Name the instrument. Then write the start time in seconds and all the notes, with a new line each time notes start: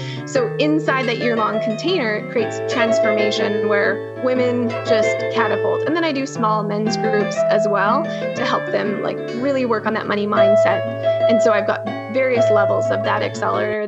steel-string acoustic guitar
Already playing: C3 D3 D4 F#4
0.17 D3
0.35 D#3 A4
0.86 F#3 A4
1.03 C5
1.18 C4 D5
1.36 D#3 D#5
1.53 E5
1.70 D#5
1.87 F#3
2.19 C4
2.37 A2 C#4 E4 G4 A4
2.71 C#5 E5
2.87 C#4 C#5 E5
3.03 A4 C5
3.18 G4 A4 C5
3.36 A2 A4
3.85 C#4
4.16 E4
4.35 A2 A4
4.67 G4 C#5 E5
4.86 C#4 C#5 E5
5.02 A4 C5
5.19 A4 C5
5.35 A2 A4
5.86 C#3
6.16 D3
6.35 E3
6.85 G#3 G4
7.04 C5
7.17 G#3 D5
7.35 E3 E5
7.85 G#3
8.04 D5
8.21 C5
8.35 D3 D5
8.67 F#4
8.85 A3 C4
9.17 E4
9.28 F#4
9.37 A2
9.86 A3
10.35 A2 E5
10.70 C#5
10.87 C#4 G4
11.03 E5
11.20 E5
11.36 A2
11.86 C#4 F#5
12.17 G4
12.34 A2 E5
12.85 C#4
13.04 C#5
13.17 C#4
13.21 A4
13.34 A2
13.54 F#4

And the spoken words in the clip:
So, inside that year long container, it creates transformation where women just catapult. And then I do small men's groups as well to help them like really work on that money mindset. And so I've got various levels of that accelerator.